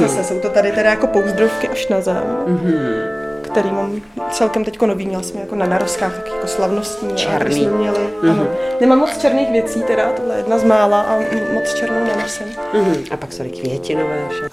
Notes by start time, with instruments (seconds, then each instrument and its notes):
Already playing: accordion C4 D#4 G#4, clarinet C5
0.02 trombone D4
0.09 trombone C4
0.19 trombone D4
0.27 trombone C4
0.34 trombone D4
0.42 trombone C4
0.58 trombone F4, clarinet F5
0.62 tuba A2, trombone E4, clarinet E5
1.16 trombone D4, clarinet D5
1.27 clarinet D5 E5
1.32 accordion C4, trombone D4
1.36 accordion E4 A4
1.69 clarinet C5
2.05 accordion C3 E4 A4, trombone B3, clarinet B4
2.60 trombone A3, clarinet A4
2.78 tuba D2
3.50 accordion D4 F4 A4
4.19 accordion D4 F4 A4
4.91 tuba F2
5.61 accordion C4 F4 A4, trombone C4, clarinet C5
5.68 clarinet D5
5.74 trombone C4, clarinet C5
5.95 trombone A3, clarinet A4
6.01 trombone B3
6.09 trombone A3
6.31 accordion C4 F4 C5
6.69 clarinet G#4
7.00 tuba G#2, trombone B3, clarinet B4
7.37 trombone A3, clarinet A4
7.71 accordion C4 D#4 C5
8.07 trombone G#3, clarinet G#4
8.41 trombone C4, accordion C4 D#4 F4, clarinet C5
8.94 trombone D4
9.04 clarinet F5
9.11 tuba A2, trombone E4, clarinet E5
9.65 trombone D4, clarinet D5
9.81 trombone C4, accordion C4 E4 A4, clarinet C5
10.15 trombone B3, clarinet B4
10.49 accordion C4 E4 C5, trombone C4
10.53 clarinet C5
10.80 clarinet E5
10.87 trombone D4, clarinet D5
11.20 tuba D2
11.87 accordion D4 F4 A4
12.57 accordion D4 F4 A4
13.29 tuba F2
13.94 accordion C4 F4 A4, clarinet C5
14.30 clarinet A4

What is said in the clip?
zase jsou to tady teda jako pouzdrovky až na zem. Mm-hmm který mám celkem teď nový, měla jsem jako na narozkách, tak jako slavnostní. Černý. A jsme měli, mm-hmm. ano. Nemám moc černých věcí teda, tohle je jedna z mála a moc černou nenosím. Mm-hmm. A pak jsou květinové šaty.